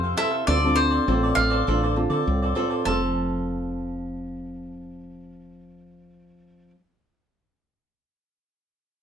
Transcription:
0.00 0.14 F2 medium
0.00 0.45 C3 soft
0.00 0.13 C5 medium
0.00 0.17 F5 soft
0.04 0.16 A4 soft
0.04 0.17 C5 soft
0.17 0.45 C4 soft
0.17 0.31 E4 medium
0.17 0.45 E4 soft
0.17 0.31 A4 medium
0.17 0.45 A4 medium
0.17 0.30 C5 medium
0.17 0.47 E5 medium
0.17 0.29 F5 medium
0.31 0.46 A4 soft
0.31 0.46 C5 soft
0.31 0.45 F5 soft
0.47 0.99 D2 medium
0.47 1.04 D3 medium
0.47 0.57 C4 medium
0.47 0.75 F4 medium
0.47 0.57 F4 soft
0.47 0.76 A4 medium
0.47 0.57 A4 medium
0.47 0.76 C5 medium
0.47 0.78 D5 medium
0.47 0.76 D5 medium
0.64 1.03 C4 medium
0.64 1.03 F4 medium
0.64 1.04 A4 medium
0.76 1.38 C5 medium
0.76 muted cavaquinho stroke soft
0.90 1.06 A4 medium
0.90 1.06 C5 medium
0.90 1.05 D5 medium
1.07 1.33 A1 medium
1.07 1.64 A2 medium
1.07 1.62 C4 soft
1.07 1.21 F4 soft
1.07 1.62 F4 medium
1.07 1.21 A4 soft
1.07 1.63 A4 medium
1.07 1.22 C5 medium
1.07 1.22 D5 medium
1.23 1.36 A4 soft
1.23 1.36 C5 soft
1.23 1.36 D5 soft
1.35 1.62 A1 medium
1.35 1.50 F4 soft
1.35 1.51 A4 soft
1.35 1.50 C5 soft
1.35 1.49 D5 soft
1.35 2.51 F5 medium
1.50 1.66 A4 medium
1.50 1.65 C5 medium
1.50 1.65 D5 medium
1.67 2.06 A1 medium
1.67 2.24 D3 medium
1.67 1.85 C4 soft
1.67 1.81 F4 medium
1.67 1.85 F4 soft
1.67 1.81 A4 medium
1.67 1.85 A4 medium
1.67 1.81 C5 medium
1.67 1.82 D5 medium
1.83 1.95 A4 soft
1.83 1.95 C5 soft
1.83 1.96 D5 soft
1.96 2.51 C4 medium
1.96 2.51 F4 medium
1.96 2.52 A4 medium
1.96 muted cavaquinho stroke soft
2.10 2.23 D3 medium
2.10 2.40 A4 soft
2.10 2.40 C5 medium
2.10 2.39 D5 medium
2.27 2.52 C2 medium
2.27 2.83 A2 soft
2.42 2.54 A4 soft
2.42 2.55 C5 soft
2.42 2.56 D5 soft
2.55 2.83 C4 soft
2.55 2.69 F4 medium
2.55 2.84 F4 soft
2.55 2.70 A4 medium
2.55 2.84 A4 medium
2.55 2.69 C5 medium
2.55 2.68 D5 medium
2.70 2.85 A4 soft
2.70 2.84 C5 soft
2.70 2.84 D5 soft
2.84 6.71 F1 medium
2.84 6.74 F3 medium
2.84 6.75 C4 soft
2.84 6.75 A4 medium
2.84 6.75 C5 medium
2.84 6.70 A5 medium
2.88 6.76 A4 medium
2.88 6.76 F5 medium

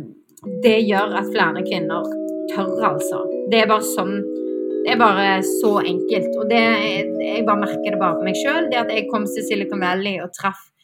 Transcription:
0.46 1.86 G#3 soft
0.46 1.55 B4 medium
0.70 1.09 F#4 soft
0.96 1.34 D#4 soft
1.20 1.58 F#4 soft
1.44 1.81 D#4 soft
1.54 1.90 C#5 medium
1.68 1.91 F#4 soft
1.91 3.28 D#4 soft
1.91 2.62 D#5 medium
2.15 2.53 F#4 soft
2.39 2.76 F4 soft
2.61 2.99 F#4 soft
2.61 3.32 C#5 medium
2.86 3.23 F4 soft
3.07 3.31 F#4 soft
3.31 4.66 B3 soft
3.31 4.36 B4 medium
3.55 3.92 G#4 soft
3.78 4.15 D#4 soft
4.02 4.38 G#4 soft
4.24 4.61 D#4 soft
4.36 4.70 F#4 medium
4.47 4.69 G#4 soft
4.71 5.07 D#4 soft
4.71 4.91 G#4 medium
4.92 5.30 G#4 soft
5.15 5.53 D#4 soft
5.38 6.11 F#4 medium
5.38 5.77 G#4 soft
5.61 6.01 D#4 soft
5.86 6.11 G#4 soft
6.09 7.44 A#3 soft
6.09 7.14 C#5 medium
6.33 6.71 G#4 soft
6.57 6.94 D#4 soft
6.78 7.16 G#4 soft
7.02 7.39 D#4 soft
7.15 7.49 D#5 medium
7.27 7.63 G#4 soft
7.50 7.87 D#4 soft
7.50 7.85 F5 medium
7.73 8.10 G#4 soft
7.83 8.55 D#5 medium
7.95 8.34 D#4 soft
8.20 8.58 G#4 soft
8.43 8.82 D#4 soft
8.55 8.92 C5 medium
8.68 8.92 G#4 soft
8.93 9.93 C#4 soft
8.93 9.93 B4 medium
9.18 9.57 F4 soft
9.41 9.81 D#4 soft
9.68 9.93 F4 soft

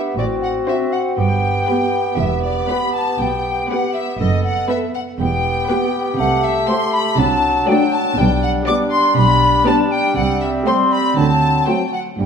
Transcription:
0.00 0.14 B3 soft
0.00 0.19 G4 soft
0.00 0.17 E5 medium
0.17 0.58 A1 medium
0.17 0.57 A2 soft
0.17 1.20 C4 soft
0.17 1.20 F#4 soft
0.17 0.24 D5 medium
0.17 0.26 D5 soft
0.42 0.48 F#5 medium
0.42 0.52 F#5 medium
0.67 0.84 C4 soft
0.67 1.05 D4 soft
0.67 1.05 F#4 soft
0.67 0.85 F#4 soft
0.67 1.05 C5 soft
0.67 0.94 E5 medium
0.67 0.76 E5 medium
0.93 1.01 F#5 medium
0.93 1.17 F#5 medium
1.17 1.58 G1 medium
1.17 1.58 G2 medium
1.17 4.92 B3 soft
1.17 4.19 G4 soft
1.17 2.16 G5 medium
1.17 2.17 G5 medium
1.69 2.06 B3 soft
1.69 1.86 B3 soft
1.69 2.06 G4 soft
1.69 1.86 G4 soft
1.69 2.06 B4 soft
2.17 2.58 E1 medium
2.17 2.59 E2 medium
2.17 2.43 E5 medium
2.17 2.25 E5 medium
2.43 2.68 D5 medium
2.43 2.51 D5 medium
2.68 3.06 B3 soft
2.68 2.86 B3 soft
2.68 3.06 G4 soft
2.68 2.86 G4 soft
2.68 3.06 B4 medium
2.68 2.93 B5 medium
2.68 2.94 B5 medium
2.93 3.18 A5 medium
2.93 3.19 A5 medium
3.18 3.58 B1 medium
3.18 3.59 B2 medium
3.18 3.69 G5 medium
3.18 3.71 G5 medium
3.69 4.06 B3 medium
3.69 3.85 B3 soft
3.69 4.06 G4 medium
3.69 3.86 G4 soft
3.69 4.07 B4 medium
3.69 3.93 F#5 medium
3.94 4.00 E5 medium
3.94 4.19 E5 medium
4.19 4.59 F#1 medium
4.19 4.59 F#2 medium
4.19 4.90 A4 medium
4.19 4.43 D#5 medium
4.19 4.44 D#5 medium
4.43 4.68 F#5 medium
4.43 4.69 F#5 medium
4.69 5.06 B3 soft
4.69 4.87 B3 soft
4.69 5.07 A4 soft
4.69 4.86 A4 soft
4.69 5.06 B4 medium
4.69 4.94 E5 medium
4.69 4.77 E5 medium
4.94 5.02 F#5 medium
4.94 5.01 F#5 medium
5.19 5.59 E1 medium
5.19 5.59 E2 medium
5.19 6.21 B3 medium
5.19 7.20 G4 medium
5.19 6.17 G5 medium
5.19 5.90 G5 medium
5.69 6.06 B3 medium
5.69 5.86 B3 medium
5.69 6.06 G4 medium
5.69 5.86 G4 soft
5.69 6.06 B4 medium
6.18 6.58 C2 medium
6.18 6.58 C3 medium
6.18 7.20 A3 medium
6.18 6.46 F#5 medium
6.18 6.43 F#5 medium
6.44 6.69 E5 medium
6.68 7.05 A3 medium
6.68 6.84 A3 soft
6.68 7.06 G4 medium
6.68 6.85 G4 soft
6.68 7.06 C5 medium
6.68 6.93 C6 medium
6.68 6.75 C6 medium
6.93 6.99 B5 medium
6.93 7.18 B5 medium
7.12 7.20 B5 soft
7.17 7.58 C2 medium
7.17 7.57 C3 medium
7.17 8.17 F#3 medium
7.17 10.18 D4 medium
7.17 7.68 A5 medium
7.17 7.70 A5 medium
7.68 7.84 F#3 medium
7.68 8.05 A3 medium
7.68 7.84 D4 medium
7.68 8.05 F#4 medium
7.68 8.05 D5 medium
7.68 7.93 G5 medium
7.92 8.18 A5 medium
7.92 8.00 A5 medium
8.17 8.58 B1 medium
8.17 8.57 B2 medium
8.17 11.19 G3 medium
8.17 8.24 G5 medium
8.17 8.43 G5 medium
8.42 8.50 F#5 medium
8.67 8.84 G3 medium
8.67 9.04 B3 medium
8.67 8.84 D4 medium
8.67 9.04 G4 medium
8.67 9.05 D5 medium
8.67 8.73 D6 medium
8.67 8.76 D6 medium
8.91 9.16 C6 medium
8.91 9.17 C6 medium
9.17 9.57 B1 medium
9.17 9.56 B2 medium
9.17 9.66 B5 medium
9.17 9.69 B5 medium
9.66 9.83 G3 medium
9.66 10.04 B3 medium
9.66 9.82 D4 medium
9.66 10.04 G4 medium
9.66 10.04 D5 medium
9.66 9.75 A5 medium
9.66 9.93 A5 medium
9.92 10.16 G5 medium
10.17 10.57 C2 medium
10.17 10.57 C3 medium
10.17 11.91 C4 medium
10.17 10.41 F#5 medium
10.17 10.23 F#5 medium
10.41 10.49 E5 medium
10.41 10.69 E5 medium
10.66 10.82 G3 medium
10.66 11.04 A3 medium
10.66 10.82 C4 medium
10.66 11.05 G4 medium
10.66 11.04 C5 medium
10.66 10.75 C6 medium
10.66 10.94 C6 medium
10.92 11.19 B5 medium
10.92 11.17 B5 medium
11.16 11.58 D2 medium
11.16 11.57 D3 medium
11.16 11.91 F#3 medium
11.16 11.67 A5 medium
11.16 11.68 A5 medium
11.67 11.84 F#3 medium
11.67 12.06 A3 medium
11.67 11.84 C4 soft
11.67 12.06 F#4 medium
11.67 12.06 C5 medium
11.67 11.94 G5 medium
11.67 11.93 G5 medium
11.93 12.01 F#5 medium
11.93 12.00 F#5 medium
12.19 12.26 G1 medium
12.19 12.26 G2 medium
12.19 12.26 G3 soft
12.19 12.26 B3 medium
12.19 12.26 G5 medium

